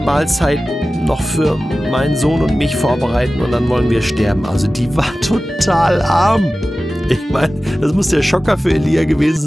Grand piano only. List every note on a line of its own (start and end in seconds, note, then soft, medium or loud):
0.02 0.23 D3 medium
0.02 0.23 G3 medium
0.02 0.23 C4 medium
0.02 0.24 F4 medium
0.02 0.24 B4 medium
0.30 0.36 F4 soft
0.30 0.36 A4 soft
0.67 0.88 C3 medium
0.67 0.89 F3 medium
0.67 0.89 A#3 medium
0.67 0.89 D#4 medium
0.67 0.89 G#4 loud
0.93 1.00 D#4 soft
0.93 1.01 G#4 soft
1.33 1.42 C3 medium
1.33 1.42 F3 medium
1.33 1.43 A#3 medium
1.33 1.42 D#4 medium
1.33 1.43 G#4 medium
1.44 1.52 D#4 soft
1.44 1.52 G#4 soft
1.69 2.01 C3 medium
1.69 2.01 F3 medium
1.69 2.01 A#3 medium
1.69 2.02 D#4 medium
1.69 2.02 G#4 loud
2.10 2.22 C3 medium
2.10 2.23 F3 medium
2.10 2.23 A#3 medium
2.10 2.23 D#4 medium
2.10 2.23 F4 medium
2.22 2.65 C#3 medium
2.22 2.65 F#3 medium
2.22 2.65 B3 medium
2.22 2.65 E4 medium
2.22 2.65 G#4 medium
2.73 2.95 C#3 medium
2.73 2.95 F#3 medium
2.73 2.95 B3 medium
2.73 2.95 E4 medium
2.73 2.96 F#4 medium
2.98 3.06 E4 soft
2.98 3.07 G#4 soft
3.38 3.49 C#3 medium
3.38 3.49 F#3 medium
3.38 3.49 B3 medium
3.38 3.49 E4 medium
3.38 3.49 A#4 medium
3.50 3.58 D4 soft
3.50 3.59 F#4 soft
3.76 4.08 B2 medium
3.76 4.08 E3 medium
3.76 4.08 A3 medium
3.76 4.08 D4 medium
3.76 4.09 A4 loud
4.16 4.37 B2 medium
4.16 4.37 E3 medium
4.16 4.37 A3 medium
4.16 4.37 D4 medium
4.16 4.37 F#4 medium
4.42 4.49 D4 soft
4.53 5.05 B2 loud
4.53 5.06 E3 medium
4.53 5.06 A3 medium
4.53 5.06 D4 medium
4.53 5.06 F#4 loud
5.20 5.51 B2 medium
5.20 5.51 E3 medium
5.20 5.51 A3 medium
5.20 5.52 D4 medium
5.20 5.52 A4 medium
5.57 5.89 B2 medium
5.57 5.90 E3 medium
5.57 5.90 A3 medium
5.57 5.90 D4 medium
5.57 5.90 G4 medium
5.98 6.29 B2 medium
5.98 6.29 E3 medium
5.98 6.29 A3 medium
5.98 6.29 D4 medium
5.98 6.29 E4 medium
6.36 6.44 D4 soft
6.36 6.44 F#4 soft
6.61 7.13 B2 medium
6.61 7.13 E3 medium
6.61 7.14 A3 medium
6.61 7.14 D4 medium
6.61 7.14 A4 medium
7.28 7.59 B2 medium
7.28 7.59 E3 medium
7.28 7.59 A3 medium
7.28 7.59 D4 medium
7.28 7.60 A4 medium
7.66 7.97 B2 medium
7.66 7.97 E3 medium
7.66 7.98 A3 medium
7.66 7.98 D4 medium
7.66 7.98 F#4 medium
8.05 8.36 B2 medium
8.05 8.36 E3 medium
8.05 8.37 A3 medium
8.05 8.37 D4 medium
8.05 8.37 G4 medium
8.18 8.43 F#5 medium
8.44 8.51 D4 soft
8.44 8.52 G4 soft
8.44 8.68 A5 medium
8.69 9.21 C3 loud
8.69 9.21 F3 medium
8.69 9.21 A#3 medium
8.69 9.21 D#4 loud
8.69 9.22 G4 loud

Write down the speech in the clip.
Mahlzeit noch für meinen Sohn und mich vorbereiten und dann wollen wir sterben. Also die war total arm. Ich meine, das muss der Schocker für Elia gewesen